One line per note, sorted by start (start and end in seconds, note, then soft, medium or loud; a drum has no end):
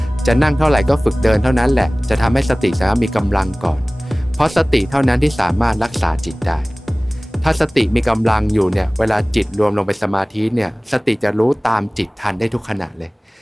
0.00 6.00 B2 medium
0.00 6.00 B3 medium
0.19 0.30 B1 loud
0.19 open hi-hat loud
0.31 0.42 B1 medium
0.31 closed hi-hat medium
0.42 kick loud
0.42 closed hi-hat medium
0.65 0.76 B1 loud
0.65 open hi-hat loud
0.77 0.88 B1 medium
0.77 closed hi-hat medium
0.88 kick loud
0.88 closed hi-hat medium
1.11 1.22 B1 loud
1.11 open hi-hat medium
1.23 1.34 B1 medium
1.23 closed hi-hat medium
1.34 kick loud
1.34 closed hi-hat medium
1.57 1.68 B1 loud
1.57 open hi-hat loud
1.69 1.80 B1 medium
1.69 closed hi-hat medium
1.80 kick loud
1.80 closed hi-hat medium
2.03 2.15 B1 loud
2.03 open hi-hat medium
2.15 2.26 B1 medium
2.15 closed hi-hat medium
2.26 kick loud
2.26 closed hi-hat medium
2.50 closed hi-hat medium
2.61 closed hi-hat medium
2.73 kick loud
2.73 closed hi-hat medium
2.96 closed hi-hat medium
3.07 closed hi-hat medium
3.19 kick loud
3.19 closed hi-hat medium
3.42 closed hi-hat medium
3.54 closed hi-hat medium
3.65 kick loud
3.65 closed hi-hat medium
3.88 closed hi-hat medium
4.00 closed hi-hat medium
4.11 kick loud
4.11 closed hi-hat medium
4.34 closed hi-hat medium
4.46 closed hi-hat medium
4.57 kick loud
4.57 closed hi-hat medium
4.80 closed hi-hat medium
4.92 closed hi-hat medium
5.03 kick loud
5.03 closed hi-hat medium
5.27 closed hi-hat medium
5.38 closed hi-hat medium
5.50 kick loud
5.50 closed hi-hat medium
5.73 closed hi-hat medium
5.84 closed hi-hat medium
5.96 kick loud
5.96 closed hi-hat medium
6.19 closed hi-hat medium
6.31 closed hi-hat medium
6.42 kick loud
6.42 closed hi-hat medium
6.65 closed hi-hat medium
6.77 closed hi-hat medium
6.88 kick loud
6.88 closed hi-hat medium
7.11 closed hi-hat medium
7.23 closed hi-hat medium
7.34 kick loud
7.34 closed hi-hat medium
7.57 closed hi-hat medium
7.69 closed hi-hat medium
7.80 kick loud
7.80 closed hi-hat medium
8.03 closed hi-hat medium
8.15 closed hi-hat medium
8.26 kick loud
8.26 closed hi-hat medium
8.50 closed hi-hat medium
8.61 closed hi-hat medium
8.73 kick loud
8.73 closed hi-hat medium
8.96 closed hi-hat medium
9.07 closed hi-hat medium
9.19 kick loud
9.19 closed hi-hat medium
9.42 closed hi-hat medium
9.54 closed hi-hat medium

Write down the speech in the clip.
จะนั่งเท่าไหร่ก็ฝึกเดินเท่านั้นแหละ จะทำให้สติสัมปชัญญะมีกำลังก่อนเพราะสติเท่านั้นที่สามารถรักษาจิตได้ถ้าสติมีกำลังอยู่เนี่ยเวลาจิตรวมลงไปสมาธิเนี่ยสติจะรู้ตามจิตทันได้ทุกขณะเลย